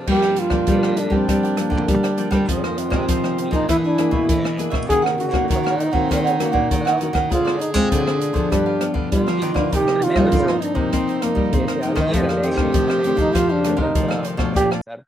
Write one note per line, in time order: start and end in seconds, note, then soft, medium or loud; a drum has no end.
0.07 0.65 G2 soft
0.07 0.48 F3 soft
0.07 0.49 G3 medium
0.07 0.48 A#3 medium
0.07 0.48 C4 medium
0.07 2.50 D4 loud
0.07 0.21 F4 soft
0.07 0.21 A#4 soft
0.07 0.21 D5 soft
0.07 0.21 G5 soft
0.07 kick medium
0.07 crash medium
0.11 0.41 G4 loud
0.22 0.36 A#4 medium
0.22 0.37 D5 medium
0.22 0.36 G5 medium
0.22 cross-stick medium
0.36 1.01 F4 medium
0.36 muted cavaquinho stroke soft
0.36 closed hi-hat soft
0.49 0.64 D3 medium
0.49 1.08 F3 medium
0.49 1.08 A#3 medium
0.49 1.08 C4 medium
0.49 0.66 A#4 medium
0.49 0.66 D5 medium
0.49 0.66 G5 medium
0.49 kick medium
0.49 cross-stick medium
0.66 1.25 D3 medium
0.66 1.06 G3 medium
0.66 0.81 F4 soft
0.66 0.81 A#4 soft
0.66 0.82 D5 medium
0.66 0.82 G5 medium
0.66 kick medium
0.66 closed hi-hat medium
0.83 0.96 A#4 medium
0.83 0.96 D5 medium
0.83 0.97 G5 medium
0.83 cross-stick medium
0.97 1.13 D4 medium
0.97 muted cavaquinho stroke soft
0.97 closed hi-hat soft
1.10 1.52 F3 medium
1.10 1.24 G3 medium
1.10 1.53 A#3 medium
1.10 1.53 C4 medium
1.10 1.27 A#4 soft
1.10 1.27 D5 medium
1.10 1.26 G5 medium
1.10 kick medium
1.14 1.56 C4 medium
1.28 1.86 G2 medium
1.28 1.67 G3 medium
1.28 1.42 F4 soft
1.28 1.42 A#4 soft
1.28 1.42 D5 soft
1.28 1.42 G5 medium
1.28 kick medium
1.28 cross-stick medium
1.28 closed hi-hat medium
1.43 1.72 A#4 medium
1.43 1.71 D5 medium
1.43 1.70 G5 medium
1.43 closed hi-hat soft
1.57 1.97 F3 medium
1.57 1.97 A#3 medium
1.57 2.15 A#3 medium
1.57 1.97 C4 medium
1.57 cross-stick medium
1.57 closed hi-hat soft
1.70 1.84 D3 medium
1.70 2.02 A#4 medium
1.70 2.02 D5 medium
1.70 2.01 G5 medium
1.70 kick medium
1.88 2.45 D3 soft
1.88 2.27 G3 medium
1.88 kick medium
1.88 closed hi-hat medium
2.03 2.16 A#4 soft
2.03 2.17 D5 medium
2.03 2.17 G5 medium
2.03 cross-stick medium
2.03 closed hi-hat soft
2.17 2.28 F3 medium
2.17 2.28 A#3 soft
2.17 2.28 C4 medium
2.17 2.32 F4 soft
2.17 2.31 A#4 soft
2.17 2.30 D5 medium
2.17 2.30 G5 medium
2.17 closed hi-hat soft
2.31 2.88 D#3 medium
2.31 2.49 G3 medium
2.31 2.88 G#3 medium
2.31 2.88 C4 medium
2.31 2.47 A#4 medium
2.31 2.47 D5 medium
2.31 2.46 G5 medium
2.31 kick medium
2.31 cross-stick medium
2.31 closed hi-hat soft
2.47 3.06 F2 medium
2.47 2.94 F3 medium
2.47 2.63 C4 medium
2.47 2.62 F4 soft
2.47 3.71 F4 loud
2.47 2.62 G#4 soft
2.47 2.62 C5 soft
2.47 2.63 D#5 soft
2.47 kick medium
2.47 closed hi-hat medium
2.64 2.80 A#3 medium
2.64 2.77 G#4 medium
2.64 2.77 C5 medium
2.64 2.77 D#5 medium
2.64 cross-stick medium
2.78 3.39 C4 medium
2.78 muted cavaquinho stroke soft
2.78 closed hi-hat soft
2.90 3.05 C3 medium
2.90 3.48 D#3 medium
2.90 3.48 G#3 medium
2.90 3.49 C4 medium
2.90 3.08 G#4 medium
2.90 3.07 C5 medium
2.90 3.07 D#5 medium
2.90 kick medium
2.90 cross-stick medium
3.08 3.66 C3 medium
3.08 3.47 F3 medium
3.08 3.23 F4 soft
3.08 3.23 G#4 medium
3.08 3.23 C5 medium
3.08 3.22 D#5 medium
3.08 kick medium
3.08 closed hi-hat medium
3.24 3.37 G#4 medium
3.24 3.38 C5 medium
3.24 3.38 D#5 medium
3.24 cross-stick medium
3.38 3.53 C4 medium
3.38 muted cavaquinho stroke soft
3.38 closed hi-hat soft
3.51 3.65 F3 medium
3.51 3.93 A#3 medium
3.51 3.94 D4 medium
3.51 3.68 D#4 medium
3.51 3.94 G#4 medium
3.51 3.68 G#4 medium
3.51 3.68 C5 medium
3.51 3.67 D#5 medium
3.51 kick medium
3.51 closed hi-hat soft
3.68 4.07 E3 medium
3.68 4.27 E3 medium
3.68 3.83 D4 medium
3.68 4.63 E4 loud
3.68 3.77 E4 loud
3.68 3.83 G#4 soft
3.68 3.83 B4 soft
3.68 3.83 E5 medium
3.68 kick medium
3.68 cross-stick medium
3.68 closed hi-hat medium
3.84 4.13 D4 medium
3.84 4.12 G#4 medium
3.84 4.11 B4 medium
3.84 4.10 E5 medium
3.98 4.54 A#3 medium
3.98 4.54 D4 medium
3.98 4.55 G#4 medium
3.98 cross-stick medium
3.98 closed hi-hat soft
4.11 4.25 B2 medium
4.11 4.57 E4 medium
4.11 4.43 G#4 medium
4.11 4.42 B4 medium
4.11 4.42 E5 medium
4.11 kick medium
4.29 4.87 B2 medium
4.29 4.68 E3 medium
4.29 kick medium
4.29 closed hi-hat medium
4.44 4.56 G#4 medium
4.44 4.57 B4 medium
4.44 4.57 E5 medium
4.44 cross-stick medium
4.57 4.84 A#3 medium
4.57 4.72 D4 medium
4.57 4.85 D4 medium
4.57 4.71 G#4 medium
4.57 4.85 G#4 medium
4.57 4.70 B4 medium
4.57 4.69 E5 medium
4.57 closed hi-hat soft
4.70 4.90 B2 medium
4.70 4.87 G#4 medium
4.70 4.87 B4 medium
4.70 4.86 E5 medium
4.70 kick medium
4.70 cross-stick medium
4.87 5.47 D#3 medium
4.87 5.32 D#3 medium
4.87 5.30 A#3 medium
4.87 5.31 C#4 medium
4.87 5.02 D#4 soft
4.87 7.33 D#4 loud
4.87 5.03 G#4 loud
4.87 5.03 A#4 soft
4.87 5.02 C#5 soft
4.87 5.01 F#5 soft
4.87 kick medium
4.87 closed hi-hat medium
4.91 5.31 F#4 medium
5.02 5.17 A#4 medium
5.02 5.17 C#5 medium
5.02 5.17 F#5 medium
5.06 cross-stick medium
5.18 5.75 F#4 medium
5.18 muted cavaquinho stroke soft
5.18 closed hi-hat soft
5.31 5.46 A#2 medium
5.31 5.90 A#3 medium
5.31 5.90 C#4 medium
5.31 5.90 F#4 medium
5.31 5.47 A#4 medium
5.31 5.47 C#5 medium
5.31 5.47 F#5 medium
5.31 kick medium
5.31 cross-stick medium
5.48 6.07 A#2 medium
5.48 5.89 D#3 medium
5.48 5.63 D#4 medium
5.48 5.63 A#4 medium
5.48 5.63 C#5 medium
5.48 5.62 F#5 medium
5.48 kick medium
5.48 closed hi-hat medium
5.63 5.78 A#4 medium
5.63 5.78 C#5 medium
5.63 5.78 F#5 medium
5.63 cross-stick medium
5.78 5.95 D#4 medium
5.78 muted cavaquinho stroke soft
5.78 closed hi-hat soft
5.91 6.07 D#3 medium
5.91 6.35 A#3 medium
5.91 6.40 C4 medium
5.91 6.36 F#4 medium
5.91 6.08 A#4 soft
5.91 6.08 C#5 medium
5.91 6.07 F#5 medium
5.91 kick medium
6.08 6.49 D#3 medium
6.08 6.68 D#3 medium
6.08 6.23 D#4 soft
6.08 6.24 A#4 medium
6.08 6.24 C#5 medium
6.08 6.23 F#5 medium
6.08 kick medium
6.08 cross-stick medium
6.08 closed hi-hat medium
6.24 6.52 A#4 medium
6.24 6.51 C#5 medium
6.24 6.51 F#5 medium
6.24 closed hi-hat soft
6.39 6.79 A#3 medium
6.39 6.97 A#3 medium
6.39 6.79 C#4 medium
6.39 6.79 F#4 medium
6.39 cross-stick medium
6.39 closed hi-hat soft
6.52 6.67 A#2 medium
6.52 6.84 A#4 medium
6.52 6.83 C#5 medium
6.52 6.83 F#5 medium
6.52 kick medium
6.71 7.28 A#2 medium
6.71 7.10 D#3 medium
6.71 kick medium
6.71 closed hi-hat medium
6.85 6.97 A#4 medium
6.85 6.98 C#5 medium
6.85 6.99 F#5 medium
6.85 cross-stick medium
6.85 closed hi-hat soft
6.98 7.26 A#3 medium
6.98 7.26 C#4 soft
6.98 7.13 D#4 medium
6.98 7.27 F#4 medium
6.98 7.13 A#4 medium
6.98 7.12 C#5 medium
6.98 7.12 F#5 medium
6.98 closed hi-hat soft
7.13 7.31 D#3 medium
7.13 7.29 A#4 medium
7.13 7.29 C#5 medium
7.13 7.28 F#5 medium
7.13 kick medium
7.13 cross-stick medium
7.13 closed hi-hat soft
7.29 7.88 D3 medium
7.29 7.74 D3 medium
7.29 7.59 G#3 medium
7.29 7.59 C4 medium
7.29 7.44 F4 soft
7.29 7.60 F4 medium
7.29 7.59 F4 loud
7.29 7.44 G#4 soft
7.29 8.52 G#4 loud
7.29 7.44 C5 soft
7.29 7.43 D5 soft
7.29 kick medium
7.29 closed hi-hat medium
7.45 7.58 G#4 medium
7.45 7.59 C5 medium
7.45 7.59 D5 medium
7.45 cross-stick medium
7.59 7.73 D#4 medium
7.59 muted cavaquinho stroke soft
7.59 closed hi-hat medium
7.74 7.88 G#3 medium
7.74 8.31 G#3 medium
7.74 8.20 C4 medium
7.74 8.32 C4 medium
7.74 8.31 F4 medium
7.74 7.90 G#4 medium
7.74 7.89 C5 medium
7.74 7.89 D5 medium
7.74 kick medium
7.74 cross-stick medium
7.90 8.49 D3 soft
7.90 8.30 D3 medium
7.90 8.05 F4 soft
7.90 8.05 G#4 medium
7.90 8.05 C5 medium
7.90 8.05 D5 medium
7.90 kick medium
7.90 closed hi-hat medium
8.06 8.19 G#4 medium
8.06 8.20 C5 medium
8.06 8.20 D5 medium
8.06 cross-stick medium
8.19 9.41 D4 medium
8.19 muted cavaquinho stroke soft
8.19 closed hi-hat soft
8.33 8.48 D3 medium
8.33 8.76 F3 medium
8.33 8.77 B3 medium
8.33 8.49 G#4 soft
8.33 8.49 C5 medium
8.33 8.49 D5 medium
8.33 kick medium
8.33 closed hi-hat soft
8.50 8.90 G2 medium
8.50 9.10 G2 medium
8.50 8.65 D4 soft
8.50 8.65 G4 soft
8.50 8.85 G4 loud
8.50 8.65 B4 medium
8.50 8.65 F5 medium
8.50 kick medium
8.50 cross-stick medium
8.50 closed hi-hat medium
8.66 8.94 G4 soft
8.66 8.93 B4 medium
8.66 8.93 F5 medium
8.81 9.37 F3 medium
8.81 9.38 B3 medium
8.81 cross-stick medium
8.81 closed hi-hat soft
8.94 9.08 D3 medium
8.94 9.25 G4 medium
8.94 9.25 B4 medium
8.94 9.24 F5 medium
8.94 kick medium
9.12 9.69 D3 medium
9.12 9.25 G3 medium
9.12 9.74 F4 loud
9.12 kick medium
9.12 closed hi-hat medium
9.27 9.41 F3 medium
9.27 9.41 G4 soft
9.27 9.41 B4 medium
9.27 9.41 F5 medium
9.27 cross-stick medium
9.41 9.54 D#3 medium
9.41 9.51 F3 medium
9.41 9.51 B3 soft
9.41 9.56 D4 medium
9.41 9.51 D#4 medium
9.41 9.56 G4 soft
9.41 9.55 B4 soft
9.41 9.54 F5 medium
9.41 closed hi-hat soft
9.54 9.73 D3 medium
9.54 10.12 F3 medium
9.54 10.13 A#3 medium
9.54 10.13 D#4 medium
9.54 9.71 G4 medium
9.54 9.71 B4 medium
9.54 9.70 F5 medium
9.54 kick medium
9.54 cross-stick medium
9.72 10.15 C3 medium
9.72 10.30 C3 medium
9.72 9.86 D#4 soft
9.72 12.16 D#4 loud
9.72 10.05 G4 loud
9.72 9.87 A#4 soft
9.72 9.87 C5 soft
9.72 9.86 D#5 medium
9.72 kick medium
9.72 closed hi-hat medium
9.87 10.01 A#4 soft
9.87 10.01 C5 medium
9.87 10.01 D#5 medium
9.87 cross-stick medium
10.02 10.65 F4 loud
10.02 muted cavaquinho stroke soft
10.02 closed hi-hat soft
10.15 10.73 F3 medium
10.15 10.29 G3 medium
10.15 10.73 A#3 medium
10.15 10.73 D#4 medium
10.15 10.31 A#4 medium
10.15 10.31 C5 medium
10.15 10.31 D#5 medium
10.15 kick medium
10.15 cross-stick medium
10.32 10.91 G2 medium
10.32 10.71 C4 medium
10.32 10.46 D#4 soft
10.32 10.47 A#4 medium
10.32 10.47 C5 medium
10.32 10.47 D#5 medium
10.32 kick medium
10.32 closed hi-hat medium
10.48 10.62 A#4 medium
10.48 10.61 C5 soft
10.48 10.62 D#5 medium
10.48 cross-stick medium
10.62 10.78 D4 medium
10.62 muted cavaquinho stroke soft
10.62 closed hi-hat soft
10.75 10.89 C3 medium
10.75 11.18 F3 medium
10.75 11.18 A#3 medium
10.75 11.24 C4 medium
10.75 11.18 D#4 medium
10.75 10.91 A#4 medium
10.75 10.91 C5 medium
10.75 10.90 D#5 medium
10.75 kick medium
10.92 11.51 C3 medium
10.92 11.32 C4 medium
10.92 11.07 D#4 soft
10.92 11.07 A#4 medium
10.92 11.07 C5 soft
10.92 11.06 D#5 medium
10.92 kick medium
10.92 cross-stick medium
10.92 closed hi-hat medium
11.07 11.36 A#4 soft
11.07 11.35 C5 medium
11.07 11.34 D#5 medium
11.07 closed hi-hat soft
11.22 11.79 F3 medium
11.22 11.84 A#3 medium
11.22 11.80 A#3 medium
11.22 11.80 D#4 medium
11.22 cross-stick medium
11.22 closed hi-hat soft
11.35 11.49 G3 medium
11.35 11.67 A#4 medium
11.35 11.66 C5 medium
11.35 11.66 D#5 medium
11.35 kick medium
11.53 12.11 G2 medium
11.53 11.92 C4 medium
11.53 kick medium
11.53 closed hi-hat medium
11.68 11.80 A#4 medium
11.68 11.81 C5 medium
11.68 11.82 D#5 medium
11.68 cross-stick medium
11.68 closed hi-hat soft
11.81 12.09 F3 medium
11.81 12.10 A#3 medium
11.81 11.96 D#4 medium
11.81 12.10 D#4 medium
11.81 11.96 A#4 soft
11.81 11.95 C5 medium
11.81 11.94 D#5 medium
11.81 closed hi-hat soft
11.95 12.14 D#3 medium
11.95 12.12 A#4 medium
11.95 12.11 C5 medium
11.95 12.11 D#5 medium
11.95 kick medium
11.95 cross-stick medium
11.95 closed hi-hat soft
12.12 12.72 F2 medium
12.12 12.43 D#3 medium
12.12 12.56 F3 loud
12.12 12.29 C4 medium
12.12 12.27 D#4 soft
12.12 14.29 G4 loud
12.12 12.27 A4 soft
12.12 12.27 C5 soft
12.12 12.28 F5 soft
12.12 kick medium
12.12 closed hi-hat medium
12.16 12.43 A3 soft
12.16 12.43 D4 medium
12.29 12.43 A#3 medium
12.29 12.42 A4 soft
12.29 12.42 C5 medium
12.29 12.42 F5 medium
12.29 cross-stick medium
12.42 13.00 C4 medium
12.42 muted cavaquinho stroke soft
12.42 closed hi-hat soft
12.56 12.70 C3 medium
12.56 12.99 D#3 medium
12.56 12.99 A3 medium
12.56 12.99 D4 medium
12.56 12.71 A4 soft
12.56 12.72 C5 medium
12.56 12.72 F5 medium
12.56 kick medium
12.56 cross-stick medium
12.72 13.32 C3 soft
12.72 13.13 F3 medium
12.72 12.87 D#4 soft
12.72 12.88 A4 medium
12.72 12.88 C5 medium
12.72 12.87 F5 medium
12.72 kick medium
12.72 closed hi-hat medium
12.88 13.02 A4 soft
12.88 13.02 C5 medium
12.88 13.02 F5 medium
12.88 cross-stick medium
13.03 13.44 D#3 medium
13.03 13.44 A3 medium
13.03 13.19 C4 medium
13.03 13.44 D4 medium
13.03 muted cavaquinho stroke soft
13.03 closed hi-hat medium
13.16 13.31 F3 medium
13.16 13.32 A4 medium
13.16 13.32 C5 medium
13.16 13.32 F5 medium
13.16 kick medium
13.16 closed hi-hat soft
13.20 13.37 D#4 loud
13.32 13.92 F2 medium
13.32 13.73 F3 medium
13.32 13.48 D#4 soft
13.32 13.54 F4 loud
13.32 13.48 A4 medium
13.32 13.48 C5 medium
13.32 13.48 F5 medium
13.32 kick medium
13.32 cross-stick medium
13.32 closed hi-hat medium
13.49 13.80 D4 medium
13.49 13.76 A4 medium
13.49 13.76 C5 medium
13.49 13.75 F5 medium
13.64 13.90 D#3 medium
13.64 13.91 A3 medium
13.64 13.91 D4 medium
13.64 cross-stick medium
13.64 closed hi-hat medium
13.77 13.91 C3 medium
13.77 14.08 A4 medium
13.77 14.08 C5 medium
13.77 14.07 F5 medium
13.77 kick medium
13.81 14.23 D#4 medium
13.95 14.53 C3 medium
13.95 14.36 D#3 medium
13.95 14.34 F3 medium
13.95 14.36 A3 medium
13.95 kick medium
13.95 closed hi-hat medium
14.08 14.22 A4 medium
14.08 14.23 C5 medium
14.08 14.23 F5 medium
14.08 cross-stick medium
14.23 14.38 D#4 medium
14.23 14.38 A4 soft
14.23 14.38 C5 soft
14.23 14.37 F5 medium
14.23 closed hi-hat soft
14.37 14.56 B2 medium
14.37 14.81 F3 medium
14.37 14.81 A3 medium
14.37 14.54 A4 medium
14.37 14.54 C5 medium
14.37 14.54 F5 medium
14.37 kick medium
14.37 cross-stick medium
14.41 14.81 D4 medium
14.54 14.81 A#2 loud
14.54 14.81 A#2 medium
14.54 14.81 F4 loud
14.54 14.70 G4 loud
14.54 14.69 A#4 soft
14.54 14.69 D5 soft
14.54 14.70 F5 soft
14.54 14.70 A5 medium
14.54 kick medium
14.54 closed hi-hat medium
14.71 14.81 D5 medium
14.71 14.81 F5 medium
14.71 14.81 A5 medium
14.71 cross-stick medium